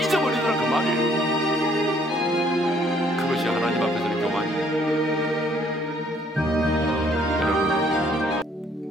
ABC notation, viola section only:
X:1
M:4/4
L:1/8
Q:1/4=114
K:Eb
V:1 name="Viola section" clef=bass
[B,E]8 | [CF]8 | [B,E]6- [B,E] z | z [E,G,]2 [E,G,]2 [E,G,]2 [E,G,] |]